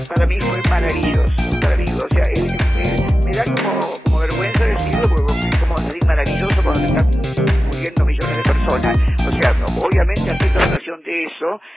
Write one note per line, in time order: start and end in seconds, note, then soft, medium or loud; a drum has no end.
0.05 closed hi-hat medium
0.16 0.26 A#1 loud
0.16 0.23 D3 medium
0.16 0.23 G3 medium
0.16 0.23 A#3 medium
0.16 0.23 C4 medium
0.16 0.24 F4 loud
0.16 kick loud
0.16 closed hi-hat medium
0.40 0.59 A#2 loud
0.40 0.48 D3 medium
0.40 0.48 G3 medium
0.40 0.48 A#3 medium
0.40 0.48 C4 medium
0.40 0.48 A#4 loud
0.40 0.89 C5 loud
0.40 open hi-hat loud
0.54 closed hi-hat medium
0.65 0.83 A#1 loud
0.65 kick loud
0.65 clap loud
0.65 closed hi-hat medium
0.78 0.99 D#3 medium
0.78 0.99 G3 medium
0.78 0.99 A#3 medium
0.78 0.99 D4 medium
0.78 0.99 F4 loud
0.78 closed hi-hat soft
0.89 0.99 D#2 medium
0.89 open hi-hat medium
1.02 1.10 A#1 loud
1.02 1.08 D#3 loud
1.02 1.09 G3 medium
1.02 1.09 A#3 medium
1.02 1.09 D4 medium
1.02 1.09 F4 loud
1.02 1.23 D#5 loud
1.02 closed hi-hat medium
1.14 1.23 D#2 loud
1.14 kick loud
1.14 closed hi-hat medium
1.27 muted slap bass stroke soft
1.27 kick medium
1.27 closed hi-hat soft
1.38 1.47 A#1 medium
1.38 1.46 G5 medium
1.38 open hi-hat loud
1.51 1.59 A#1 medium
1.51 1.58 G5 medium
1.51 closed hi-hat medium
1.62 1.80 D#2 medium
1.62 kick loud
1.62 clap loud
1.62 closed hi-hat medium
1.75 1.82 D#3 medium
1.75 1.82 G3 medium
1.75 1.82 A#3 medium
1.75 1.82 D4 medium
1.75 1.82 F4 medium
1.75 closed hi-hat soft
1.87 1.96 A#1 medium
1.87 open hi-hat medium
2.00 closed hi-hat medium
2.11 2.21 F2 loud
2.11 2.18 D#3 medium
2.11 2.18 G3 medium
2.11 2.18 A3 medium
2.11 2.19 D4 medium
2.11 2.19 F4 medium
2.11 kick loud
2.11 closed hi-hat medium
2.24 muted slap bass stroke soft
2.24 closed hi-hat soft
2.35 2.54 F1 loud
2.35 2.43 D#3 medium
2.35 2.43 G3 medium
2.35 2.43 A3 medium
2.35 2.43 D4 medium
2.35 2.43 F4 loud
2.35 open hi-hat loud
2.49 3.14 G5 loud
2.49 closed hi-hat medium
2.60 2.78 F2 loud
2.60 kick loud
2.60 clap loud
2.60 closed hi-hat medium
2.73 2.94 D#3 loud
2.73 2.94 G3 medium
2.73 2.94 A3 medium
2.73 2.94 D4 medium
2.73 2.95 F4 loud
2.73 closed hi-hat soft
2.84 2.94 F1 medium
2.84 open hi-hat medium
2.97 3.05 F1 loud
2.97 3.30 D#3 loud
2.97 3.30 G3 medium
2.97 3.30 A#3 medium
2.97 3.31 C4 loud
2.97 3.31 G4 loud
2.97 closed hi-hat medium
3.08 3.18 C2 loud
3.08 kick loud
3.08 closed hi-hat medium
3.22 closed hi-hat soft
3.33 3.43 C3 medium
3.33 open hi-hat loud
3.46 3.54 C3 loud
3.46 3.67 D#3 loud
3.46 3.67 G3 medium
3.46 3.68 A#3 medium
3.46 3.68 C4 medium
3.46 3.68 G4 loud
3.46 closed hi-hat medium
3.58 clap loud
3.58 closed hi-hat medium
3.70 3.80 D#3 medium
3.70 3.80 G3 medium
3.70 3.81 A#3 medium
3.70 3.81 C4 medium
3.70 3.81 G4 medium
3.70 closed hi-hat soft
3.82 open hi-hat medium
3.95 closed hi-hat medium
4.06 4.16 A#1 loud
4.06 4.13 D3 medium
4.06 4.13 G3 medium
4.06 4.13 A#3 medium
4.06 4.14 C4 medium
4.06 4.14 F4 loud
4.06 kick loud
4.06 closed hi-hat medium
4.06 crash loud
4.30 4.49 A#2 loud
4.30 4.38 D3 medium
4.30 4.38 G3 medium
4.30 4.38 A#3 medium
4.30 4.38 C4 medium
4.30 4.38 A#4 loud
4.30 4.80 C5 medium
4.30 open hi-hat loud
4.44 closed hi-hat medium
4.55 4.73 A#1 loud
4.55 kick loud
4.55 clap loud
4.55 closed hi-hat medium
4.68 4.89 D#3 medium
4.68 4.90 G3 medium
4.68 4.90 A#3 medium
4.68 4.90 D4 medium
4.68 4.90 F4 loud
4.79 4.89 D#2 medium
4.79 open hi-hat medium
4.92 5.01 A#1 loud
4.92 4.99 D#3 loud
4.92 4.99 G3 medium
4.92 4.99 A#3 medium
4.92 4.99 D4 medium
4.92 4.99 F4 loud
4.92 5.13 D#5 loud
4.92 closed hi-hat medium
5.04 5.13 D#2 medium
5.04 kick loud
5.04 closed hi-hat medium
5.17 muted slap bass stroke soft
5.17 kick medium
5.17 closed hi-hat soft
5.28 5.38 A#1 loud
5.28 5.50 F5 medium
5.28 open hi-hat loud
5.42 5.50 A#1 medium
5.42 closed hi-hat medium
5.53 5.71 D#2 medium
5.53 kick loud
5.53 clap loud
5.53 closed hi-hat medium
5.66 5.72 D#3 medium
5.66 5.72 G3 medium
5.66 5.72 A#3 medium
5.66 5.72 D4 medium
5.66 5.72 F4 medium
5.77 5.87 A#1 medium
5.77 open hi-hat loud
5.91 closed hi-hat medium
6.01 6.11 F2 medium
6.01 6.09 D#3 medium
6.01 6.09 G3 medium
6.01 6.09 A3 medium
6.01 6.09 D4 medium
6.01 6.09 F4 medium
6.01 kick loud
6.01 closed hi-hat medium
6.15 muted slap bass stroke soft
6.25 6.44 F1 loud
6.25 6.33 D#3 medium
6.25 6.33 G3 medium
6.25 6.33 A3 medium
6.25 6.33 D4 medium
6.25 6.33 F4 loud
6.25 6.95 G5 loud
6.25 open hi-hat loud
6.39 closed hi-hat medium
6.50 6.68 F2 loud
6.50 kick loud
6.50 clap loud
6.50 closed hi-hat medium
6.63 6.84 D#3 loud
6.63 6.85 G3 loud
6.63 6.85 A3 loud
6.63 6.85 D4 loud
6.63 6.85 F4 loud
6.75 6.84 F1 medium
6.75 open hi-hat loud
6.87 6.96 F1 loud
6.87 7.20 D#3 loud
6.87 7.20 G3 loud
6.87 7.21 A#3 loud
6.87 7.21 C4 medium
6.87 7.21 G4 loud
6.87 closed hi-hat medium
6.99 7.09 C2 medium
6.99 kick loud
6.99 closed hi-hat medium
7.12 muted slap bass stroke soft
7.12 closed hi-hat soft
7.24 7.33 C3 medium
7.24 open hi-hat loud
7.36 7.45 C3 medium
7.36 7.58 D#3 medium
7.36 7.58 G3 medium
7.36 7.58 A#3 medium
7.36 7.58 C4 medium
7.36 7.58 G4 loud
7.36 closed hi-hat medium
7.48 7.66 C2 medium
7.48 kick loud
7.48 clap loud
7.48 closed hi-hat medium
7.61 7.71 D#3 medium
7.61 7.71 G3 medium
7.61 7.71 A#3 medium
7.61 7.71 C4 medium
7.61 7.71 G4 medium
7.72 7.82 C3 medium
7.72 open hi-hat medium
7.86 closed hi-hat medium
7.96 8.06 A#1 loud
7.96 8.04 D3 medium
7.96 8.04 G3 medium
7.96 8.04 A#3 medium
7.96 8.04 C4 medium
7.96 8.04 F4 loud
7.96 kick loud
7.96 closed hi-hat medium
8.20 8.39 A#2 loud
8.20 8.28 D3 medium
8.20 8.28 G3 medium
8.20 8.28 A#3 medium
8.20 8.28 C4 medium
8.20 8.28 A#4 loud
8.20 8.70 C5 loud
8.20 open hi-hat loud
8.34 closed hi-hat medium
8.45 8.64 A#1 loud
8.45 kick loud
8.45 clap loud
8.45 closed hi-hat medium
8.58 8.80 D#3 medium
8.58 8.80 G3 medium
8.58 8.80 A#3 medium
8.58 8.80 D4 medium
8.58 8.80 F4 loud
8.70 8.79 D#2 medium
8.70 open hi-hat medium
8.83 8.91 A#1 loud
8.83 8.89 D#3 medium
8.83 8.89 G3 medium
8.83 8.89 A#3 medium
8.83 8.89 D4 medium
8.83 8.89 F4 loud
8.83 9.04 D#5 loud
8.83 closed hi-hat medium
8.94 9.04 D#2 medium
8.94 kick loud
8.94 closed hi-hat medium
9.08 muted slap bass stroke soft
9.08 kick medium
9.08 closed hi-hat soft
9.18 9.28 A#1 medium
9.18 9.27 G5 medium
9.18 open hi-hat loud
9.32 9.40 A#1 medium
9.32 9.39 G5 medium
9.32 closed hi-hat medium
9.43 9.61 D#2 medium
9.43 kick loud
9.43 clap loud
9.43 closed hi-hat medium
9.56 9.62 D#3 medium
9.56 9.62 G3 medium
9.56 9.62 A#3 medium
9.56 9.62 D4 medium
9.56 9.63 F4 medium
9.67 9.77 A#1 medium
9.67 open hi-hat loud
9.81 closed hi-hat medium
9.91 10.01 F2 loud
9.91 9.99 D#3 medium
9.91 9.99 G3 medium
9.91 9.99 A3 medium
9.91 9.99 D4 medium
9.91 9.99 F4 medium
9.91 kick loud
9.91 closed hi-hat medium
10.05 muted slap bass stroke soft
10.16 10.34 F1 loud
10.16 10.23 D#3 medium
10.16 10.23 G3 medium
10.16 10.23 A3 medium
10.16 10.23 D4 medium
10.16 10.24 F4 loud
10.16 open hi-hat loud
10.30 10.77 G5 loud
10.30 closed hi-hat medium
10.40 10.59 F2 medium
10.40 kick loud
10.40 clap loud
10.40 closed hi-hat medium
10.53 10.75 D#3 loud
10.53 10.75 G3 medium
10.53 10.75 A3 medium
10.53 10.75 D4 loud
10.53 10.75 F4 loud
10.65 10.74 F1 medium
10.65 open hi-hat loud